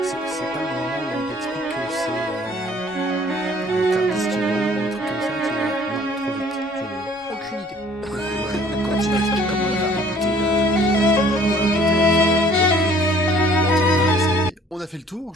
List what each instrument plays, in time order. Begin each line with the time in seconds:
Already playing: viola C#4, cello F#4, violin C#5 G#5
0.11 cello E4, violin G#4 G#5
0.30 violin B4 B5
0.51 violin G#4 G#5
0.70 violin B4 B5
0.90 violin G#4 G#5
1.10 cello C#4, violin B4 B5
1.30 cello D#4, violin G#4 G#5
1.47 violin B5
1.51 violin B4
1.66 violin G#4 G#5
1.71 cello E4
1.87 violin B4 B5
2.05 violin G#4 G#5
2.25 violin B4 B5
2.45 violin F#5 A5
2.51 viola F#3
2.66 violin D#5 F#5
2.87 violin F#5 A5
2.91 cello C#4
3.07 violin D#5 F#5
3.28 cello D#4, violin F#5 A5
3.47 violin D#5 F#5
3.68 cello F#4, violin F#5 A5
3.90 violin D#5 F#5
4.10 viola G#3, cello D#4, violin D#5 F#5
4.31 violin C5 G#5
4.54 violin D#5 F#5
4.75 violin C5 G#5
4.98 viola C#4, cello D#4, violin G#4 E5
5.20 violin C#5 G#5
5.44 violin G#4 E5
5.68 violin C#5 G#5
5.90 cello C#4, violin G#4 D#5
6.13 violin C#5
6.35 violin G#4
6.39 violin E5
6.59 violin C#5
6.83 violin G#4 G#5
7.06 violin C#5
7.30 violin G#4 F#5
7.52 violin C#5
7.75 cello C#2, viola G#3
8.17 violin D#4 D#5
8.58 viola G#3, violin E4 E5
8.97 violin G#4 G#5
9.37 viola F#3, violin F#4 F#5
9.96 violin D#4 D#5
10.15 cello C#2, viola G#3, violin E4 E5
10.75 violin F#4 F#5
10.94 violin E4 E5
11.17 violin C#4 C#5
11.35 violin D#4 D#5
11.73 cello E2, violin E4 E5
12.51 cello F#2, viola D#4, violin F#4 F#5
12.71 violin E4 E5
12.89 violin D#4 D#5
13.27 violin F#4 F#5
13.65 violin B4 B5
14.08 violin A4 A5